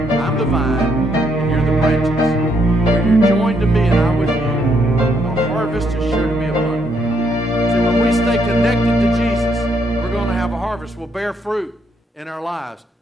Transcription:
0.00 0.26 A#2 soft
0.00 0.46 F3 soft
0.00 0.39 D4 soft
0.00 0.41 F4 soft
0.00 0.39 A#4 soft
0.10 0.44 D3 medium
0.10 0.18 A#3 soft
0.10 0.18 D5 soft
0.10 0.18 F5 soft
0.27 2.33 A#2 soft
0.31 2.46 D#4 soft
0.36 2.49 G4 soft
0.40 2.46 A#4 soft
0.45 0.73 A#1 soft
0.45 0.97 C3 medium
0.79 0.87 A#3 soft
0.79 0.87 D#5 soft
0.79 0.87 G5 soft
0.97 1.15 G3 medium
1.14 2.52 D#3 medium
1.14 1.23 A#3 soft
1.14 1.22 D#5 soft
1.14 1.23 G5 soft
1.47 1.76 A#1 soft
1.82 1.90 A#3 soft
1.82 1.90 D#5 soft
1.82 1.90 G5 soft
2.18 2.26 A#3 soft
2.18 2.26 D#5 soft
2.18 2.26 G5 soft
2.34 4.43 A#2 soft
2.38 4.57 D4 soft
2.43 4.52 F4 soft
2.47 2.80 A#1 soft
2.47 4.62 A#4 soft
2.52 3.03 F3 medium
2.86 2.94 A#3 soft
2.86 2.94 D5 soft
2.86 2.94 F5 soft
3.04 3.22 A3 medium
3.22 3.56 G3 medium
3.22 3.30 A#3 soft
3.22 3.30 D5 soft
3.22 3.31 F5 soft
3.56 3.85 A#1 medium
3.56 3.90 F3 medium
3.91 4.19 D#3 medium
3.91 3.99 A#3 soft
3.91 3.99 D5 soft
3.91 3.99 F5 soft
4.20 4.28 D#3 soft
4.27 4.62 D3 medium
4.27 4.35 A#3 soft
4.27 4.36 D5 soft
4.27 4.36 F5 soft
4.44 6.89 A#2 soft
4.49 6.92 C4 soft
4.54 7.17 F4 soft
4.58 6.96 A4 soft
4.62 4.92 A#1 soft
4.62 5.18 C3 medium
4.98 5.07 A3 soft
4.98 5.07 C5 soft
4.98 5.06 F5 soft
5.17 5.36 F3 medium
5.36 6.94 D#3 medium
5.36 5.44 A3 soft
5.36 5.45 C5 soft
5.36 5.45 F5 soft
5.73 6.05 A#1 soft
6.12 6.20 A3 soft
6.12 6.20 C5 soft
6.12 6.20 F5 soft
6.54 6.62 A3 soft
6.54 6.62 C5 soft
6.54 6.63 F5 soft
6.96 10.27 A#1 soft
6.96 10.27 A#2 soft
6.96 10.87 A#2 soft
6.96 10.27 A#3 soft
6.96 10.27 D5 soft
6.96 10.27 F5 soft
7.04 10.68 A#3 soft
7.11 10.75 D4 soft
7.18 10.82 F4 soft
7.25 10.89 A#4 soft
7.32 10.96 F5 soft

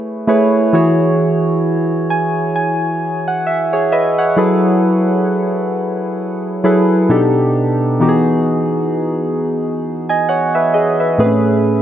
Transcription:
0.27 0.63 A3 medium
0.27 0.63 E4 medium
0.27 0.63 G#4 medium
0.27 0.64 B4 medium
0.27 0.64 C#5 loud
0.73 2.07 E3 medium
0.73 2.07 E4 medium
0.73 2.08 F#4 medium
0.73 2.08 G#4 medium
0.73 2.08 C#5 medium
2.10 2.52 G#5 medium
2.56 3.23 G#5 medium
3.28 3.45 F#5 medium
3.47 3.89 E5 medium
3.73 3.91 G#4 medium
3.73 3.91 C#5 medium
3.92 4.17 B4 medium
3.92 4.34 D#5 medium
3.92 4.17 E5 medium
4.18 4.61 C#5 medium
4.18 4.61 F#5 medium
4.36 5.71 F#3 medium
4.36 5.71 E4 medium
4.36 5.71 G#4 medium
4.36 5.71 A4 medium
4.36 5.72 B4 medium
6.64 7.09 F#3 medium
6.64 7.10 E4 medium
6.64 7.10 G#4 medium
6.64 7.10 A4 medium
6.64 7.10 B4 medium
7.09 7.85 B2 medium
7.09 7.85 B3 medium
7.09 7.85 D4 medium
7.09 7.86 D#4 medium
7.09 7.86 G4 medium
7.09 7.86 A4 medium
8.00 9.34 E3 medium
8.00 9.35 B3 medium
8.00 9.35 D#4 medium
8.00 9.35 F#4 medium
8.00 8.09 G4 medium
8.09 9.39 G#4 medium
10.09 10.27 D#5 medium
10.09 10.27 G#5 medium
10.29 10.54 C#5 medium
10.29 10.53 F#5 medium
10.55 10.73 B4 medium
10.55 10.73 E5 medium
10.74 10.99 G#4 medium
10.74 10.99 D#5 medium
11.00 11.19 B4 soft
11.00 11.43 E5 medium
11.18 11.82 A2 medium
11.18 11.82 A3 medium
11.18 11.26 C4 medium
11.18 11.82 G#4 medium
11.18 11.82 B4 medium
11.26 11.82 C#4 medium

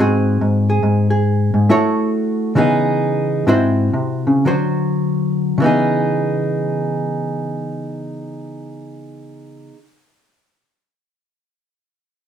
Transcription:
0.00 0.40 G#2 medium
0.00 1.68 C4 soft
0.00 1.68 F#4 medium
0.00 0.68 G#4 medium
0.00 1.67 C5 medium
0.41 0.82 G#2 medium
0.70 1.09 G#4 soft
0.83 1.53 G#2 medium
1.10 1.67 G#4 soft
1.54 1.69 G#2 medium
1.69 2.53 A3 medium
1.69 2.56 E4 medium
1.69 2.54 F#4 medium
1.69 2.54 C#5 medium
2.55 3.43 C#3 medium
2.55 3.52 E3 medium
2.55 3.46 B3 medium
2.55 3.46 D#4 medium
2.55 3.47 G#4 medium
3.47 3.93 G#2 medium
3.47 4.42 C4 medium
3.47 4.43 E4 medium
3.47 4.43 F#4 medium
3.47 4.43 C5 medium
3.93 4.25 C3 medium
4.27 4.44 C#3 medium
4.45 5.55 D3 medium
4.45 5.58 F#3 medium
4.45 5.56 F#4 medium
4.45 5.56 C5 medium
5.58 9.70 C#3 medium
5.58 9.73 E3 medium
5.62 9.74 B3 medium
5.62 9.76 D#4 medium
5.62 9.78 G#4 medium

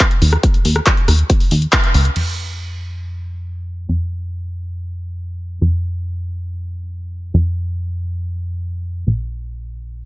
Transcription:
0.00 kick loud
0.00 clap loud
0.00 closed hi-hat medium
0.11 closed hi-hat soft
0.22 0.37 D#2 medium
0.22 open hi-hat loud
0.33 cross-stick medium
0.33 closed hi-hat soft
0.43 kick loud
0.43 closed hi-hat loud
0.54 closed hi-hat soft
0.65 0.80 D#2 loud
0.65 open hi-hat loud
0.76 cross-stick medium
0.76 closed hi-hat soft
0.86 kick loud
0.86 clap loud
0.86 closed hi-hat loud
0.97 closed hi-hat soft
1.08 1.23 D#2 loud
1.08 cross-stick medium
1.08 open hi-hat loud
1.19 closed hi-hat soft
1.30 kick loud
1.30 closed hi-hat loud
1.40 open hi-hat medium
1.51 1.67 D#2 medium
1.51 open hi-hat loud
1.62 closed hi-hat soft
1.73 kick loud
1.73 clap loud
1.73 closed hi-hat medium
1.84 closed hi-hat soft
1.94 2.10 C#2 loud
1.94 open hi-hat loud
2.05 closed hi-hat soft
2.16 3.87 F2 medium
2.16 crash medium
3.89 5.59 F2 medium
5.61 7.32 F2 medium
7.34 9.05 F2 medium
9.07 10.05 A#1 medium

